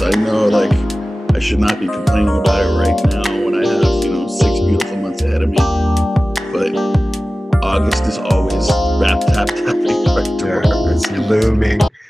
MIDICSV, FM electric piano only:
0, 0, Header, 1, 2, 480
1, 0, Start_track
1, 0, Tempo, 779221
1, 1515, Time_signature, 4, 2, 24, 8
1, 7321, End_track
2, 0, Start_track
2, 0, Title_t, "FM electric piano"
2, 0, Program_c, 0, 5
2, 0, Control_c, 0, 64, 127
2, 0, Note_on_c, 0, 56, 106
2, 0, Note_on_c, 0, 60, 101
2, 0, Note_on_c, 0, 63, 101
2, 0, Note_on_c, 0, 65, 93
2, 0, Note_on_c, 0, 68, 118
2, 121, Note_off_c, 0, 56, 0
2, 125, Note_off_c, 0, 60, 0
2, 129, Note_off_c, 0, 63, 0
2, 133, Note_off_c, 0, 68, 0
2, 308, Note_on_c, 0, 56, 87
2, 315, Note_on_c, 0, 60, 77
2, 323, Note_on_c, 0, 63, 76
2, 330, Note_off_c, 0, 65, 0
2, 330, Note_on_c, 0, 65, 92
2, 1019, Note_off_c, 0, 56, 0
2, 1022, Note_off_c, 0, 60, 0
2, 1026, Note_off_c, 0, 63, 0
2, 1030, Note_off_c, 0, 65, 0
2, 1159, Note_on_c, 0, 75, 64
2, 1163, Note_on_c, 0, 72, 58
2, 1271, Note_off_c, 0, 75, 0
2, 1273, Note_off_c, 0, 72, 0
2, 1279, Note_on_c, 0, 77, 66
2, 1282, Note_on_c, 0, 73, 58
2, 1391, Note_off_c, 0, 73, 0
2, 1391, Note_off_c, 0, 77, 0
2, 1399, Note_on_c, 0, 73, 61
2, 1403, Note_on_c, 0, 70, 54
2, 1506, Note_on_c, 0, 55, 111
2, 1514, Note_on_c, 0, 58, 106
2, 1521, Note_on_c, 0, 62, 106
2, 1524, Control_c, 0, 64, 0
2, 1529, Note_on_c, 0, 65, 126
2, 1618, Control_c, 0, 64, 127
2, 1625, Note_off_c, 0, 73, 0
2, 1627, Note_off_c, 0, 70, 0
2, 2041, Note_off_c, 0, 55, 0
2, 2045, Note_off_c, 0, 58, 0
2, 2048, Note_off_c, 0, 62, 0
2, 2052, Note_off_c, 0, 65, 0
2, 2228, Note_on_c, 0, 55, 75
2, 2236, Note_on_c, 0, 58, 72
2, 2243, Note_on_c, 0, 62, 70
2, 2251, Note_on_c, 0, 67, 81
2, 2320, Note_off_c, 0, 55, 0
2, 2324, Note_off_c, 0, 58, 0
2, 2328, Note_off_c, 0, 62, 0
2, 2332, Note_off_c, 0, 67, 0
2, 2347, Note_on_c, 0, 55, 88
2, 2355, Note_on_c, 0, 58, 80
2, 2363, Note_on_c, 0, 62, 81
2, 2371, Note_on_c, 0, 65, 100
2, 2616, Note_off_c, 0, 55, 0
2, 2620, Note_off_c, 0, 58, 0
2, 2624, Note_off_c, 0, 62, 0
2, 2628, Note_off_c, 0, 65, 0
2, 2707, Note_on_c, 0, 55, 85
2, 2715, Note_on_c, 0, 58, 76
2, 2723, Note_on_c, 0, 62, 81
2, 2731, Note_on_c, 0, 65, 94
2, 3242, Note_off_c, 0, 55, 0
2, 3246, Note_off_c, 0, 58, 0
2, 3249, Note_off_c, 0, 62, 0
2, 3253, Note_off_c, 0, 65, 0
2, 3426, Note_on_c, 0, 55, 113
2, 3435, Note_on_c, 0, 58, 105
2, 3443, Note_on_c, 0, 62, 102
2, 3449, Note_on_c, 0, 67, 119
2, 3961, Note_off_c, 0, 55, 0
2, 3965, Note_off_c, 0, 58, 0
2, 3969, Note_off_c, 0, 62, 0
2, 3973, Note_off_c, 0, 67, 0
2, 4147, Note_on_c, 0, 55, 82
2, 4155, Note_on_c, 0, 58, 78
2, 4163, Note_on_c, 0, 62, 75
2, 4171, Note_on_c, 0, 67, 90
2, 4639, Note_off_c, 0, 62, 0
2, 4639, Note_on_c, 0, 77, 61
2, 4643, Note_off_c, 0, 67, 0
2, 4643, Note_on_c, 0, 74, 49
2, 4751, Note_off_c, 0, 77, 0
2, 4754, Note_off_c, 0, 74, 0
2, 4759, Note_on_c, 0, 75, 63
2, 4762, Note_on_c, 0, 72, 54
2, 4858, Note_off_c, 0, 55, 0
2, 4862, Note_off_c, 0, 58, 0
2, 4871, Note_off_c, 0, 72, 0
2, 4871, Note_off_c, 0, 75, 0
2, 4878, Note_on_c, 0, 72, 69
2, 4882, Note_on_c, 0, 69, 55
2, 5105, Note_off_c, 0, 72, 0
2, 5107, Note_off_c, 0, 69, 0
2, 5118, Note_on_c, 0, 70, 65
2, 5122, Note_on_c, 0, 67, 52
2, 5231, Note_off_c, 0, 70, 0
2, 5233, Note_off_c, 0, 67, 0
2, 5238, Note_on_c, 0, 65, 61
2, 5242, Note_on_c, 0, 62, 52
2, 5347, Note_on_c, 0, 56, 107
2, 5354, Note_on_c, 0, 60, 100
2, 5362, Note_off_c, 0, 65, 0
2, 5362, Control_c, 0, 64, 0
2, 5362, Note_on_c, 0, 63, 107
2, 5370, Note_on_c, 0, 65, 122
2, 5467, Note_off_c, 0, 62, 0
2, 5469, Control_c, 0, 64, 127
2, 5881, Note_off_c, 0, 56, 0
2, 5885, Note_off_c, 0, 60, 0
2, 5889, Note_off_c, 0, 63, 0
2, 5893, Note_off_c, 0, 65, 0
2, 6066, Note_on_c, 0, 56, 74
2, 6073, Note_on_c, 0, 60, 69
2, 6081, Note_on_c, 0, 63, 69
2, 6088, Note_on_c, 0, 68, 87
2, 6159, Note_off_c, 0, 56, 0
2, 6163, Note_off_c, 0, 60, 0
2, 6167, Note_off_c, 0, 63, 0
2, 6170, Note_off_c, 0, 68, 0
2, 6185, Note_on_c, 0, 56, 83
2, 6192, Note_on_c, 0, 60, 77
2, 6200, Note_on_c, 0, 63, 78
2, 6208, Note_on_c, 0, 65, 95
2, 6456, Note_off_c, 0, 56, 0
2, 6459, Note_off_c, 0, 60, 0
2, 6463, Note_off_c, 0, 63, 0
2, 6467, Note_off_c, 0, 65, 0
2, 6546, Note_on_c, 0, 56, 83
2, 6554, Note_on_c, 0, 60, 78
2, 6562, Note_on_c, 0, 63, 76
2, 6569, Note_on_c, 0, 64, 78
2, 6602, Note_off_c, 0, 64, 0
2, 6609, Note_on_c, 0, 65, 91
2, 7081, Note_off_c, 0, 56, 0
2, 7085, Note_off_c, 0, 60, 0
2, 7089, Note_off_c, 0, 63, 0
2, 7113, Note_off_c, 0, 65, 0
2, 7267, Note_on_c, 0, 56, 118
2, 7274, Note_on_c, 0, 60, 102
2, 7282, Note_on_c, 0, 63, 99
2, 7289, Note_on_c, 0, 64, 96
2, 7321, Note_off_c, 0, 56, 0
2, 7321, Note_off_c, 0, 60, 0
2, 7321, Note_off_c, 0, 63, 0
2, 7321, Note_off_c, 0, 64, 0
2, 7321, End_track
0, 0, End_of_file